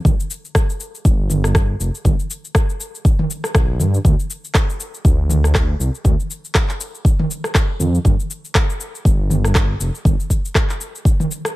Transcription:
0.05 detuned saw bass G1, kick, mid tom, shaker
0.20 shaker
0.30 shaker
0.45 shaker
0.55 kick, cross-stick, shaker
0.70 shaker
0.80 shaker
0.95 shaker
1.05 detuned saw bass G1, kick, shaker
1.30 mid tom, shaker
1.44 cross-stick, shaker
1.55 kick, cross-stick, shaker
1.80 detuned saw bass F1, shaker
1.95 shaker
2.05 detuned saw bass G1, kick, mid tom, shaker
2.20 shaker
2.30 shaker
2.45 shaker
2.55 kick, cross-stick, shaker
2.69 shaker
2.80 shaker
2.95 shaker
3.05 kick, shaker
3.19 mid tom
3.30 shaker
3.44 cross-stick, shaker
3.55 detuned saw bass B1, kick, cross-stick, shaker
3.79 detuned saw bass G2, mid tom, shaker
3.94 shaker
4.05 detuned saw bass D2, kick, mid tom, shaker
4.20 shaker
4.30 shaker
4.45 shaker
4.55 kick, cross-stick, clap, shaker
4.70 shaker
4.80 shaker
4.94 shaker
5.05 detuned saw bass D2, kick, shaker
5.30 mid tom, shaker
5.44 cross-stick, shaker
5.55 kick, cross-stick, clap, shaker
5.80 detuned saw bass C2, shaker
5.95 shaker
6.04 detuned saw bass D2, kick, mid tom, shaker
6.20 shaker
6.30 shaker
6.45 shaker
6.55 kick, cross-stick, clap, shaker
6.69 clap, shaker
6.81 shaker
6.95 shaker
7.05 kick, shaker
7.19 mid tom
7.31 shaker
7.44 cross-stick, shaker
7.55 kick, cross-stick, clap, shaker
7.80 detuned saw bass F2, mid tom, shaker
7.95 shaker
8.05 detuned saw bass G1, kick, mid tom, shaker
8.20 shaker
8.31 shaker
8.45 shaker
8.55 kick, cross-stick, clap, shaker
8.70 shaker
8.81 shaker
8.95 shaker
9.05 detuned saw bass G1, kick, shaker
9.30 mid tom, shaker
9.44 cross-stick, shaker
9.55 kick, cross-stick, clap, shaker
9.80 detuned saw bass F1, shaker
9.95 shaker
10.05 detuned saw bass G1, kick, mid tom, shaker
10.20 shaker
10.30 kick, shaker
10.45 shaker
10.55 kick, cross-stick, clap, shaker
10.70 clap, shaker
10.81 shaker
10.95 shaker
11.05 kick, shaker
11.20 mid tom, shaker
11.31 shaker
11.45 cross-stick, shaker

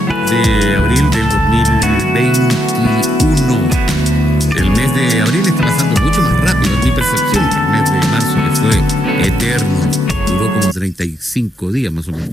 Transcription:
Already playing: analog synth pad C#3 F#3 A3 E4
0.07 clean electric guitar F#3 E4 G#5, pedal steel guitar B4, low conga
0.12 clean electric guitar A4
0.27 shaker
0.44 kick, closed hi-hat, shaker
0.61 closed hi-hat, shaker
0.79 fingered electric bass C#2
0.96 closed hi-hat, shaker
1.13 pedal steel guitar A4, snare, closed hi-hat, high conga, shaker
1.31 kick, closed hi-hat, shaker
1.65 closed hi-hat, shaker
1.80 fingered electric bass D2, clean electric guitar D3 B3 E4, analog synth pad D3 B3, pedal steel guitar F#4, closed hi-hat, shaker
1.84 clean electric guitar F#4
1.99 closed hi-hat, high conga, shaker
2.34 shaker
2.51 snare, closed hi-hat, shaker
2.69 closed hi-hat, shaker
2.83 clean electric guitar D3 B3 E4, high conga, low conga
2.88 clean electric guitar F#4
3.03 shaker
3.20 kick, closed hi-hat, shaker
3.37 closed hi-hat, shaker
3.70 clean electric guitar D3 B3 E4, kick, closed hi-hat, shaker
3.74 clean electric guitar F#4
3.89 fingered electric bass D2, snare, closed hi-hat, high conga, shaker
4.06 closed hi-hat, shaker
4.41 closed hi-hat, shaker
4.52 clean electric guitar E3, pedal steel guitar D5
4.57 fingered electric bass E2, analog synth pad E3 G#3, clean electric guitar B3 D4 G#4, pedal steel guitar C#5, kick, closed hi-hat, shaker
4.75 closed hi-hat, high conga, shaker
5.10 shaker
5.27 snare, closed hi-hat, shaker
5.44 closed hi-hat, shaker
5.59 clean electric guitar E3 B3 D4, pedal steel guitar B4, low conga
5.63 clean electric guitar G#4
5.79 shaker
5.96 pedal steel guitar D5, kick, closed hi-hat, shaker
6.13 closed hi-hat, shaker
6.31 fingered electric bass B1
6.48 closed hi-hat, shaker
6.64 pedal steel guitar C#5, snare, closed hi-hat, high conga, shaker
6.82 kick, closed hi-hat, shaker
6.99 analog synth pad D3 F#3 A3 B3 F#4, pedal steel guitar B4
7.17 closed hi-hat, shaker
7.32 fingered electric bass D2, clean electric guitar D3 B3 C#4, closed hi-hat, shaker
7.36 pedal steel guitar A4, clean electric guitar G#5
7.51 closed hi-hat, high conga, shaker
7.86 shaker
8.03 snare, closed hi-hat, shaker
8.20 closed hi-hat, shaker
8.36 clean electric guitar D3 B3 C#4 A4, high conga, low conga
8.55 shaker
8.72 kick, closed hi-hat, shaker
8.89 closed hi-hat, shaker
9.04 clean electric guitar D3 B3 C#4
9.08 clean electric guitar A4
9.24 fingered electric bass A1, kick, closed hi-hat, shaker
9.40 snare, closed hi-hat, high conga, shaker
9.59 closed hi-hat, shaker
9.93 closed hi-hat, shaker
10.08 fingered electric bass F#1, analog synth pad C#3 E4, clean electric guitar F#3 E4 G#4, pedal steel guitar C#5, kick, closed hi-hat, shaker
10.12 clean electric guitar A4
10.27 closed hi-hat, high conga, shaker
10.62 shaker

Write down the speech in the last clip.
de abril del 2021. El mes de abril está pasando mucho más rápido, en mi percepción, que el mes de marzo, que fue eterno, duró como 35 días más o menos.